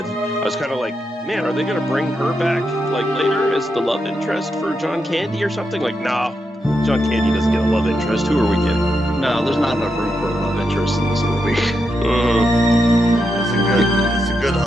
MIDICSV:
0, 0, Header, 1, 10, 480
1, 0, Start_track
1, 0, Tempo, 868307
1, 726, Time_signature, 6, 3, 24, 8
1, 2657, Tempo, 918836
1, 3617, Tempo, 879765
1, 4097, Tempo, 872093
1, 6497, Tempo, 852273
1, 8050, End_track
2, 0, Start_track
2, 0, Title_t, "Violin section"
2, 0, Program_c, 0, 48
2, 19, Note_on_c, 0, 80, 72
2, 713, Note_off_c, 0, 80, 0
2, 731, Note_on_c, 0, 87, 77
2, 2166, Note_off_c, 0, 87, 0
2, 2173, Note_on_c, 0, 87, 66
2, 2879, Note_off_c, 0, 87, 0
2, 2891, Note_on_c, 0, 85, 56
2, 3508, Note_off_c, 0, 85, 0
2, 3613, Note_on_c, 0, 93, 100
2, 4312, Note_off_c, 0, 93, 0
2, 4333, Note_on_c, 0, 89, 99
2, 5049, Note_off_c, 0, 89, 0
2, 5050, Note_on_c, 0, 88, 100
2, 5750, Note_off_c, 0, 88, 0
2, 5770, Note_on_c, 0, 86, 105
2, 6497, Note_off_c, 0, 86, 0
2, 6504, Note_on_c, 0, 94, 121
2, 7222, Note_off_c, 0, 94, 0
2, 7222, Note_on_c, 0, 91, 127
2, 7938, Note_off_c, 0, 91, 0
2, 7942, Note_on_c, 0, 89, 107
2, 8050, Note_off_c, 0, 89, 0
2, 8050, End_track
3, 0, Start_track
3, 0, Title_t, "Cor anglais"
3, 0, Program_c, 1, 69
3, 3620, Note_on_c, 1, 69, 66
3, 5030, Note_off_c, 1, 69, 0
3, 5051, Note_on_c, 1, 70, 70
3, 6473, Note_off_c, 1, 70, 0
3, 6499, Note_on_c, 1, 74, 70
3, 7760, Note_off_c, 1, 74, 0
3, 7942, Note_on_c, 1, 75, 85
3, 8050, Note_off_c, 1, 75, 0
3, 8050, End_track
4, 0, Start_track
4, 0, Title_t, "Viola section"
4, 0, Program_c, 2, 48
4, 22, Note_on_c, 2, 75, 100
4, 491, Note_off_c, 2, 75, 0
4, 723, Note_on_c, 2, 63, 101
4, 1180, Note_off_c, 2, 63, 0
4, 1202, Note_on_c, 2, 65, 99
4, 1443, Note_off_c, 2, 65, 0
4, 1447, Note_on_c, 2, 67, 117
4, 2171, Note_off_c, 2, 67, 0
4, 2174, Note_on_c, 2, 63, 84
4, 2649, Note_off_c, 2, 63, 0
4, 2657, Note_on_c, 2, 62, 73
4, 2892, Note_off_c, 2, 62, 0
4, 2897, Note_on_c, 2, 64, 76
4, 3617, Note_on_c, 2, 62, 70
4, 3619, Note_off_c, 2, 64, 0
4, 3619, Note_on_c, 2, 57, 73
4, 5030, Note_off_c, 2, 57, 0
4, 5051, Note_on_c, 2, 58, 75
4, 6473, Note_off_c, 2, 62, 0
4, 6496, Note_on_c, 2, 62, 80
4, 7914, Note_off_c, 2, 62, 0
4, 7936, Note_off_c, 2, 58, 0
4, 7938, Note_on_c, 2, 63, 90
4, 7939, Note_on_c, 2, 56, 93
4, 8050, Note_off_c, 2, 56, 0
4, 8050, Note_off_c, 2, 63, 0
4, 8050, End_track
5, 0, Start_track
5, 0, Title_t, "Violin section"
5, 0, Program_c, 3, 48
5, 0, Note_on_c, 3, 75, 82
5, 13, Note_on_c, 3, 84, 73
5, 249, Note_on_c, 3, 82, 76
5, 250, Note_off_c, 3, 84, 0
5, 487, Note_off_c, 3, 82, 0
5, 492, Note_on_c, 3, 80, 75
5, 723, Note_off_c, 3, 80, 0
5, 725, Note_on_c, 3, 79, 76
5, 1441, Note_off_c, 3, 79, 0
5, 1442, Note_off_c, 3, 75, 0
5, 1448, Note_on_c, 3, 77, 77
5, 1448, Note_on_c, 3, 79, 73
5, 2157, Note_off_c, 3, 79, 0
5, 2177, Note_on_c, 3, 82, 70
5, 2893, Note_off_c, 3, 77, 0
5, 2893, Note_on_c, 3, 76, 56
5, 2893, Note_on_c, 3, 81, 57
5, 2895, Note_off_c, 3, 82, 0
5, 3496, Note_off_c, 3, 76, 0
5, 3508, Note_off_c, 3, 81, 0
5, 3616, Note_on_c, 3, 74, 72
5, 3618, Note_on_c, 3, 57, 69
5, 3730, Note_off_c, 3, 57, 0
5, 3743, Note_on_c, 3, 62, 60
5, 3860, Note_off_c, 3, 62, 0
5, 3861, Note_on_c, 3, 65, 67
5, 3979, Note_off_c, 3, 65, 0
5, 3979, Note_on_c, 3, 62, 60
5, 4097, Note_off_c, 3, 62, 0
5, 4098, Note_on_c, 3, 57, 60
5, 4217, Note_off_c, 3, 57, 0
5, 4220, Note_on_c, 3, 62, 63
5, 4337, Note_on_c, 3, 65, 62
5, 4338, Note_off_c, 3, 62, 0
5, 4456, Note_off_c, 3, 65, 0
5, 4456, Note_on_c, 3, 62, 62
5, 4569, Note_on_c, 3, 57, 65
5, 4575, Note_off_c, 3, 62, 0
5, 4691, Note_off_c, 3, 57, 0
5, 4691, Note_on_c, 3, 62, 58
5, 4807, Note_on_c, 3, 65, 66
5, 4811, Note_off_c, 3, 62, 0
5, 4929, Note_off_c, 3, 65, 0
5, 4929, Note_on_c, 3, 62, 63
5, 5048, Note_on_c, 3, 55, 74
5, 5049, Note_off_c, 3, 62, 0
5, 5159, Note_off_c, 3, 55, 0
5, 5169, Note_on_c, 3, 58, 66
5, 5288, Note_off_c, 3, 58, 0
5, 5294, Note_on_c, 3, 62, 70
5, 5409, Note_on_c, 3, 65, 64
5, 5410, Note_off_c, 3, 62, 0
5, 5527, Note_off_c, 3, 65, 0
5, 5530, Note_on_c, 3, 62, 64
5, 5647, Note_off_c, 3, 62, 0
5, 5652, Note_on_c, 3, 58, 64
5, 5767, Note_on_c, 3, 55, 70
5, 5768, Note_off_c, 3, 58, 0
5, 5886, Note_off_c, 3, 55, 0
5, 5893, Note_on_c, 3, 58, 67
5, 6007, Note_on_c, 3, 62, 70
5, 6010, Note_off_c, 3, 58, 0
5, 6129, Note_off_c, 3, 62, 0
5, 6129, Note_on_c, 3, 65, 65
5, 6251, Note_on_c, 3, 62, 73
5, 6252, Note_off_c, 3, 65, 0
5, 6372, Note_on_c, 3, 58, 69
5, 6374, Note_off_c, 3, 62, 0
5, 6473, Note_off_c, 3, 74, 0
5, 6487, Note_off_c, 3, 58, 0
5, 6493, Note_on_c, 3, 74, 81
5, 6494, Note_on_c, 3, 58, 81
5, 6608, Note_off_c, 3, 58, 0
5, 6623, Note_on_c, 3, 62, 70
5, 6741, Note_on_c, 3, 65, 74
5, 6742, Note_off_c, 3, 62, 0
5, 6859, Note_on_c, 3, 62, 74
5, 6860, Note_off_c, 3, 65, 0
5, 6979, Note_off_c, 3, 62, 0
5, 6983, Note_on_c, 3, 58, 72
5, 7095, Note_on_c, 3, 62, 78
5, 7100, Note_off_c, 3, 58, 0
5, 7216, Note_off_c, 3, 62, 0
5, 7219, Note_on_c, 3, 65, 80
5, 7337, Note_off_c, 3, 65, 0
5, 7341, Note_on_c, 3, 62, 79
5, 7457, Note_off_c, 3, 62, 0
5, 7461, Note_on_c, 3, 58, 78
5, 7576, Note_on_c, 3, 62, 73
5, 7578, Note_off_c, 3, 58, 0
5, 7696, Note_off_c, 3, 62, 0
5, 7702, Note_on_c, 3, 65, 78
5, 7819, Note_off_c, 3, 65, 0
5, 7822, Note_on_c, 3, 62, 77
5, 7912, Note_off_c, 3, 74, 0
5, 7939, Note_off_c, 3, 62, 0
5, 7943, Note_on_c, 3, 56, 90
5, 7945, Note_on_c, 3, 77, 94
5, 8050, Note_off_c, 3, 56, 0
5, 8050, Note_off_c, 3, 77, 0
5, 8050, End_track
6, 0, Start_track
6, 0, Title_t, "Clarinet"
6, 0, Program_c, 4, 71
6, 18, Note_on_c, 4, 68, 87
6, 467, Note_off_c, 4, 68, 0
6, 721, Note_on_c, 4, 55, 84
6, 1193, Note_on_c, 4, 57, 84
6, 1201, Note_off_c, 4, 55, 0
6, 1439, Note_on_c, 4, 60, 101
6, 1447, Note_off_c, 4, 57, 0
6, 2163, Note_off_c, 4, 60, 0
6, 2167, Note_on_c, 4, 55, 72
6, 2654, Note_on_c, 4, 53, 64
6, 2662, Note_off_c, 4, 55, 0
6, 2890, Note_on_c, 4, 55, 69
6, 2898, Note_off_c, 4, 53, 0
6, 3615, Note_off_c, 4, 55, 0
6, 3618, Note_on_c, 4, 65, 69
6, 6398, Note_off_c, 4, 65, 0
6, 6492, Note_on_c, 4, 65, 77
6, 8050, Note_off_c, 4, 65, 0
6, 8050, End_track
7, 0, Start_track
7, 0, Title_t, "French horn section"
7, 0, Program_c, 5, 60
7, 3623, Note_on_c, 5, 57, 87
7, 4317, Note_off_c, 5, 57, 0
7, 4338, Note_on_c, 5, 53, 89
7, 5051, Note_on_c, 5, 50, 86
7, 5052, Note_off_c, 5, 53, 0
7, 5751, Note_off_c, 5, 50, 0
7, 5758, Note_on_c, 5, 50, 84
7, 6477, Note_off_c, 5, 50, 0
7, 6500, Note_on_c, 5, 58, 103
7, 7206, Note_off_c, 5, 58, 0
7, 7220, Note_on_c, 5, 55, 112
7, 7847, Note_off_c, 5, 55, 0
7, 7942, Note_on_c, 5, 53, 88
7, 8050, Note_off_c, 5, 53, 0
7, 8050, End_track
8, 0, Start_track
8, 0, Title_t, "Cello section"
8, 0, Program_c, 6, 48
8, 20, Note_on_c, 6, 46, 69
8, 727, Note_on_c, 6, 48, 79
8, 728, Note_off_c, 6, 46, 0
8, 1430, Note_off_c, 6, 48, 0
8, 1444, Note_on_c, 6, 50, 74
8, 2169, Note_off_c, 6, 50, 0
8, 2170, Note_on_c, 6, 51, 72
8, 2878, Note_off_c, 6, 51, 0
8, 2890, Note_on_c, 6, 45, 60
8, 3507, Note_off_c, 6, 45, 0
8, 3621, Note_on_c, 6, 57, 87
8, 4316, Note_off_c, 6, 57, 0
8, 4340, Note_on_c, 6, 53, 81
8, 5052, Note_on_c, 6, 52, 84
8, 5053, Note_off_c, 6, 53, 0
8, 5751, Note_off_c, 6, 52, 0
8, 5767, Note_on_c, 6, 50, 85
8, 6496, Note_off_c, 6, 50, 0
8, 6497, Note_on_c, 6, 58, 99
8, 7204, Note_off_c, 6, 58, 0
8, 7220, Note_on_c, 6, 55, 105
8, 7937, Note_off_c, 6, 55, 0
8, 7939, Note_on_c, 6, 53, 90
8, 8050, Note_off_c, 6, 53, 0
8, 8050, End_track
9, 0, Start_track
9, 0, Title_t, "Timpani"
9, 0, Program_c, 7, 47
9, 3617, Note_on_c, 7, 50, 94
9, 4315, Note_off_c, 7, 50, 0
9, 8050, End_track
10, 0, Start_track
10, 0, Title_t, "Double bass section"
10, 0, Program_c, 8, 48
10, 3615, Note_on_c, 8, 38, 76
10, 5028, Note_off_c, 8, 38, 0
10, 5048, Note_on_c, 8, 31, 80
10, 6471, Note_off_c, 8, 31, 0
10, 6495, Note_on_c, 8, 34, 83
10, 7913, Note_off_c, 8, 34, 0
10, 7932, Note_on_c, 8, 37, 97
10, 8050, Note_off_c, 8, 37, 0
10, 8050, End_track
0, 0, End_of_file